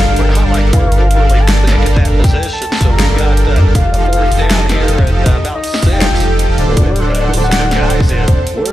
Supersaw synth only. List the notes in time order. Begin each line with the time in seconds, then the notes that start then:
0.08 G3 D4 A4 A#4 F5
0.16 G3 D4 A4 A#4 G5
0.46 G3 D4 A4 A#4 F5
0.54 G3 D4 A4 A#4 D5
0.64 G3 D4 A4 A#4 D5
0.73 G3 D4 A4 A#4 F5
1.30 G3 D4 A4 A#4 D5
1.78 G3 D4 A4 A#4 F5
1.86 G3 D4 A4 A#4 F5
2.05 G3 D4 A4 A#4 F5
2.24 G3 D4 A4 A#4 G5
2.81 G3 D4 A4 A#4 F5
3.10 G3 D4 A4 A#4 F5
3.18 G3 D4 A4 A#4 G5
3.47 G3 D4 A4 A#4 F5
3.56 G3 D4 A4 A#4 D5
3.66 G3 D4 A4 A#4 D5
3.75 F3 D#4 G4 A4 F5
4.32 F3 D#4 G4 A4 D#5
4.79 F3 D#4 G4 A4 F5
4.88 F3 D#4 G4 A4 F5
5.07 F3 D#4 G4 A4 F5
5.26 F3 D#4 G4 A4 G5
5.83 F3 D#4 G4 A4 F5
6.12 F3 D#4 G4 A4 F5
6.20 F3 D#4 G4 A4 G5
6.49 F3 D#4 G4 A4 F5
6.58 D3 D4 A4 C5 D5
6.68 D3 D4 A4 C5 D5
6.77 D3 D4 A4 C5 F#5
7.34 D3 D4 A4 C5 D5
7.81 D3 D4 A4 C5 F#5
7.90 D3 D4 A4 C5 F#5
8.09 D3 D4 A4 C5 F#5
8.28 D3 D4 A4 C5 A5